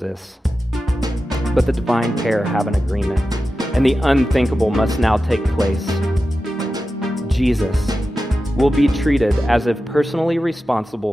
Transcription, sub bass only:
0.45 0.78 A#1 loud
0.88 1.21 A#1 medium
1.31 1.61 C2 medium
1.60 1.82 A#1 loud
2.74 3.07 C2 loud
3.17 3.50 A#1 medium
3.88 4.21 C2 loud
4.31 4.64 D2 loud
4.74 4.96 C2 medium
5.03 5.36 D#2 loud
5.45 5.79 D#2 loud
5.88 6.18 F2 loud
6.17 6.39 D#2 loud
7.31 7.64 G#1 loud
7.74 8.07 G1 medium
8.45 8.78 G#1 loud
8.88 9.21 A#1 medium
9.31 9.58 C2 loud

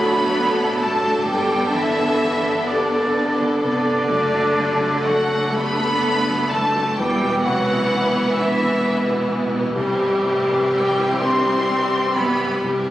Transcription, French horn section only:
0.00 1.25 A3 medium
0.00 1.25 F#4 medium
1.28 4.04 B3 medium
1.28 6.78 A4 medium
4.08 6.78 A3 medium
6.95 9.69 E3 medium
6.95 9.73 B4 medium
9.74 12.57 G3 medium
9.74 12.61 G4 medium
12.62 12.90 G3 medium
12.62 12.90 G4 medium

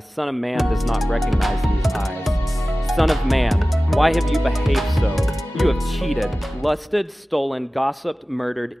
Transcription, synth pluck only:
0.60 0.99 F#5 loud
1.01 1.18 G#5 medium
1.22 1.39 F#5 medium
1.43 1.82 F#5 medium
1.85 2.24 E5 medium
2.27 2.66 D#5 loud
2.68 2.85 E5 medium
2.89 3.06 F#5 medium
3.10 3.68 F#5 loud
3.72 3.89 E5 medium
3.93 4.32 D#5 loud
4.34 4.51 E5 medium
4.55 4.72 D#5 medium
4.76 5.15 D#5 medium
5.18 5.57 C#5 medium
5.60 5.99 B4 loud
6.01 6.18 C#5 medium
6.22 6.39 D#5 medium
6.43 6.82 C#5 medium
6.85 7.24 B4 medium

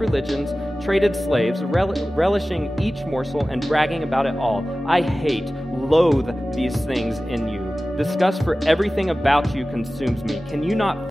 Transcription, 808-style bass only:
0.07 1.34 B1 loud
1.32 1.72 F#3 medium
1.74 2.54 D2 loud
2.57 2.77 B1 loud
2.78 3.38 F#1 loud
3.41 5.03 F#1 loud
5.07 5.87 F#1 loud
5.91 6.11 F#1 loud
6.12 6.71 B1 loud
6.74 8.00 B1 loud
7.99 8.39 F#3 loud
8.41 9.21 D2 loud
9.24 9.44 B1 loud
9.45 10.05 F#1 loud
10.07 11.10 F#1 loud

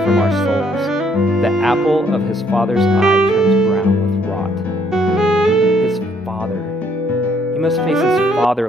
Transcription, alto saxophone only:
0.06 0.21 F4 medium
0.19 0.33 E4 medium
0.32 0.46 D4 medium
0.44 0.62 C#4 medium
0.61 0.75 B3 medium
0.74 0.89 C#4 medium
0.87 1.02 D4 medium
1.00 1.18 E4 medium
1.16 2.23 F4 medium
2.76 3.01 F#4 medium
3.02 3.30 G4 loud
3.29 3.84 A4 medium
4.92 5.18 F#4 medium
5.17 5.47 G#4 loud
5.45 6.00 A4 medium
7.77 7.91 B3 medium
7.89 8.04 D4 medium
8.02 8.19 F#4 medium
8.17 8.33 G4 medium
8.31 8.45 G#4 medium

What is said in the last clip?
from our souls. The apple of his father's eye turns brown with rot. His father. He must face his father